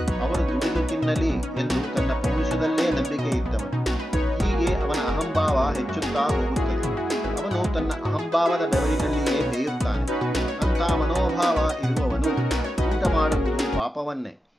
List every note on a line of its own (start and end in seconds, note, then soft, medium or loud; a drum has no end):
0.08 0.18 B1 loud
0.08 0.16 F#3 medium
0.08 4.36 B3 medium
0.08 4.36 C#4 medium
0.08 0.84 D#4 medium
0.08 4.36 D#4 medium
0.08 0.84 B4 medium
0.08 0.84 C#5 medium
0.08 kick loud
0.08 closed hi-hat medium
0.21 0.30 B3 medium
0.34 0.45 B1 loud
0.34 0.43 C#4 medium
0.34 kick medium
0.34 closed hi-hat medium
0.34 cowbell medium
0.48 0.57 D#4 medium
0.61 0.70 F#4 medium
0.61 snare loud
0.61 closed hi-hat medium
0.75 0.85 B1 loud
0.75 0.84 B4 medium
0.89 0.97 C#5 medium
0.89 closed hi-hat medium
1.02 1.12 B2 loud
1.02 1.11 D#5 medium
1.16 1.24 F#3 medium
1.16 kick medium
1.16 closed hi-hat medium
1.29 1.39 B1 loud
1.29 1.38 B3 medium
1.43 1.51 C#4 medium
1.43 closed hi-hat medium
1.56 1.66 B2 loud
1.56 1.65 D#4 medium
1.70 1.80 B1 loud
1.70 1.78 F#4 loud
1.70 snare loud
1.70 closed hi-hat medium
1.84 1.92 B4 medium
1.97 2.07 B1 loud
1.97 2.16 D#4 medium
1.97 2.16 B4 medium
1.97 2.16 C#5 loud
1.97 2.05 C#5 medium
1.97 kick loud
1.97 closed hi-hat medium
2.24 2.34 B1 loud
2.24 2.32 F#3 medium
2.24 3.00 D#4 medium
2.24 3.00 B4 medium
2.24 3.00 C#5 medium
2.24 kick loud
2.24 closed hi-hat medium
2.38 2.46 B3 medium
2.51 2.61 B1 loud
2.51 2.59 C#4 medium
2.51 closed hi-hat medium
2.51 cowbell medium
2.65 2.73 D#4 medium
2.78 2.86 F#4 medium
2.78 snare loud
2.78 closed hi-hat medium
2.91 3.01 B1 loud
2.91 3.00 B4 medium
3.05 3.13 C#5 medium
3.05 closed hi-hat medium
3.18 3.29 B2 loud
3.18 3.27 D#5 medium
3.32 3.40 F#3 medium
3.32 kick medium
3.32 closed hi-hat medium
3.45 3.56 B1 medium
3.45 3.54 B3 medium
3.59 3.67 C#4 medium
3.59 closed hi-hat medium
3.72 3.83 B2 loud
3.72 3.81 D#4 medium
3.86 3.96 B1 medium
3.86 3.94 F#4 medium
3.86 snare loud
3.86 closed hi-hat medium
3.99 4.08 B4 medium
4.13 4.23 B1 loud
4.13 4.32 D#4 medium
4.13 4.32 B4 medium
4.13 4.21 C#5 medium
4.13 4.32 C#5 loud
4.13 kick loud
4.13 closed hi-hat medium
4.40 4.50 F#1 loud
4.40 4.48 G#3 medium
4.40 6.54 G#3 medium
4.40 6.54 A#3 medium
4.40 5.16 F#4 medium
4.40 8.69 F#4 medium
4.40 5.16 G#4 medium
4.40 5.16 A#4 medium
4.40 kick loud
4.40 closed hi-hat medium
4.53 4.62 A#3 medium
4.67 4.77 F#1 loud
4.67 4.75 C#4 medium
4.67 kick medium
4.67 closed hi-hat medium
4.67 cowbell medium
4.81 4.89 F#4 medium
4.94 5.03 G#4 medium
4.94 snare loud
4.94 closed hi-hat medium
5.08 5.18 F#1 medium
5.08 5.16 A#4 medium
5.21 5.30 C#5 medium
5.21 closed hi-hat medium
5.35 5.45 F#2 loud
5.35 5.43 F#5 medium
5.48 5.57 G#3 medium
5.48 kick medium
5.48 closed hi-hat medium
5.62 5.72 F#1 loud
5.62 5.70 A#3 medium
5.75 5.84 C#4 medium
5.75 closed hi-hat medium
5.89 5.99 F#2 loud
5.89 5.97 F#4 medium
6.02 6.12 F#1 loud
6.02 6.11 G#4 medium
6.02 snare loud
6.02 closed hi-hat medium
6.16 6.24 A#4 medium
6.29 6.39 F#1 loud
6.29 6.48 F#4 medium
6.29 6.48 G#4 medium
6.29 6.48 A#4 loud
6.29 6.38 C#5 medium
6.29 kick loud
6.29 closed hi-hat medium
6.56 6.66 G#1 loud
6.56 6.65 G#3 medium
6.56 8.70 G#3 medium
6.56 7.32 E4 medium
6.56 8.70 E4 medium
6.56 7.32 F#4 medium
6.56 7.32 G#4 medium
6.56 kick loud
6.56 closed hi-hat medium
6.70 6.78 B3 medium
6.83 6.94 G#1 medium
6.83 6.92 E4 medium
6.83 closed hi-hat medium
6.83 mid tom loud
6.97 7.05 F#4 medium
7.10 7.19 G#4 medium
7.10 snare loud
7.10 closed hi-hat medium
7.24 7.34 G#1 loud
7.24 7.32 B4 medium
7.37 7.46 E5 medium
7.37 closed hi-hat medium
7.51 7.61 G#2 loud
7.51 7.59 F#5 medium
7.64 7.73 G#3 medium
7.64 kick medium
7.64 closed hi-hat medium
7.78 7.88 G#1 loud
7.78 7.86 B3 medium
7.91 8.00 E4 medium
7.91 closed hi-hat medium
8.05 8.15 G#2 loud
8.05 8.13 F#4 medium
8.19 8.27 G#4 loud
8.32 8.40 B4 medium
8.45 8.65 E4 medium
8.45 8.64 F#4 medium
8.45 8.64 G#4 loud
8.45 8.54 E5 loud
8.72 8.83 B1 loud
8.72 8.81 B3 medium
8.72 9.48 C#4 medium
8.72 9.49 D#4 medium
8.72 9.48 F#4 medium
8.72 9.49 B4 medium
8.72 kick loud
8.72 closed hi-hat medium
8.72 crash loud
8.86 8.94 C#4 medium
8.99 9.10 B1 loud
8.99 9.08 D#4 medium
8.99 kick medium
8.99 closed hi-hat medium
8.99 cowbell medium
9.13 9.21 F#4 medium
9.26 9.35 B4 medium
9.26 snare loud
9.26 closed hi-hat medium
9.40 9.50 B1 loud
9.40 9.49 C#5 medium
9.53 9.62 D#5 loud
9.53 closed hi-hat medium
9.67 9.77 B2 loud
9.67 9.76 F#5 medium
9.80 9.89 B3 medium
9.80 kick medium
9.80 closed hi-hat medium
9.94 10.04 B1 loud
9.94 10.03 C#4 medium
10.08 10.46 C#4 medium
10.08 10.46 D#4 medium
10.08 10.16 D#4 medium
10.08 10.46 F#4 medium
10.08 10.46 B4 loud
10.08 closed hi-hat medium
10.21 10.31 B2 loud
10.21 10.30 F#4 medium
10.35 10.45 B1 loud
10.35 10.43 B4 medium
10.35 snare loud
10.35 closed hi-hat medium
10.48 10.57 C#5 medium
10.62 10.72 B1 loud
10.62 10.81 C#4 medium
10.62 10.81 D#4 medium
10.62 10.81 F#4 medium
10.62 10.81 B4 medium
10.62 10.70 D#5 medium
10.62 kick loud
10.62 closed hi-hat medium
10.75 10.84 F#5 medium
10.89 10.99 B1 loud
10.89 10.97 B3 loud
10.89 11.65 C#4 medium
10.89 11.65 D#4 medium
10.89 11.65 F#4 medium
10.89 11.65 B4 medium
10.89 kick loud
10.89 closed hi-hat medium
11.02 11.11 C#4 medium
11.15 11.26 B1 loud
11.15 11.24 D#4 medium
11.15 closed hi-hat medium
11.15 cowbell medium
11.29 11.38 F#4 medium
11.42 11.51 B4 loud
11.42 snare loud
11.42 closed hi-hat medium
11.56 11.67 B1 loud
11.56 11.65 C#5 medium
11.69 11.78 D#5 medium
11.69 closed hi-hat medium
11.83 11.93 B2 loud
11.83 11.92 F#5 medium
11.97 12.05 B3 medium
11.97 kick medium
11.97 closed hi-hat medium
12.10 12.20 B1 medium
12.10 12.19 C#4 medium
12.24 12.62 C#4 medium
12.24 12.32 D#4 medium
12.24 12.62 D#4 medium
12.24 12.62 F#4 medium
12.24 12.62 A#4 loud
12.24 closed hi-hat medium
12.37 12.47 B2 loud
12.37 12.46 F#4 medium
12.51 12.61 B1 medium
12.51 12.59 B4 medium
12.51 snare loud
12.51 closed hi-hat medium
12.64 12.73 C#5 medium
12.78 12.88 B1 loud
12.78 12.97 C#4 medium
12.78 12.97 D#4 medium
12.78 12.97 F#4 medium
12.78 12.97 B4 medium
12.78 12.86 D#5 medium
12.78 kick loud
12.78 closed hi-hat medium
12.91 13.00 F#5 medium
13.05 13.15 F#1 loud
13.05 13.13 G#3 loud
13.05 13.80 C#4 medium
13.05 13.80 F#4 medium
13.05 13.80 G#4 medium
13.05 13.80 A#4 loud
13.05 kick loud
13.05 closed hi-hat medium
13.19 13.27 A#3 medium
13.32 13.42 F#1 loud
13.32 13.40 C#4 medium
13.32 kick medium
13.32 closed hi-hat medium
13.32 cowbell medium
13.46 13.54 F#4 medium
13.59 13.67 G#4 loud
13.59 snare loud
13.59 closed hi-hat medium
13.72 13.80 F#1 loud
13.72 13.80 A#4 medium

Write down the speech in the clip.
ಅವರು ದುಡಿದು ತಿನ್ನಲಿ ಎಂದು ತನ್ನ ಪೌರುಷದಲ್ಲೇ ನಂಬಿಕೆ ಇದ್ದವನು. ಹೀಗೆ ಅವನ ಅಹಂಭಾವ ಹೆಚ್ಚುತ್ತಾ ಹೋಗುತ್ತದೆ. ಅವನು ತನ್ನ ಅಹಂಭಾವದ ಬೆವರಿನಲ್ಲಿಯೇ ಬೇಯುತ್ತಾನೆ. ಅಂಥ ಮನೋಭಾವ ಇರುವವನು ಊಟ ಮಾಡುವುದು ಪಾಪವನ್ನೇ.